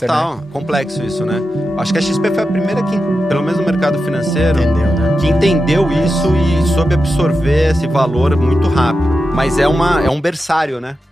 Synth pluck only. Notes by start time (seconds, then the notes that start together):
0.37 D3
0.60 E3
0.72 F#3
0.96 D3
1.19 E3
1.31 F#3
1.55 D3
1.78 E3
1.90 F#3
2.14 D3
2.38 E3
2.49 F#3
2.73 D3
2.97 E3
3.08 F#3
3.32 D3
3.56 E3
3.68 F#3
3.91 D3
4.15 E3
4.27 F3
4.50 D3
4.74 E3
4.86 F3
5.09 D3
5.33 E3
5.45 F3
5.68 D3
5.92 E3
6.04 F3
6.27 D3
6.51 E3
6.63 F3
6.86 D3
7.10 D3
7.22 E3
7.46 D3
7.69 E3
7.93 D3
8.16 E3
8.28 F#3
8.52 D3
8.75 E3
8.87 F#3
9.11 D3
9.35 E3
9.46 F#3
9.70 D3
9.94 E3
10.05 F#3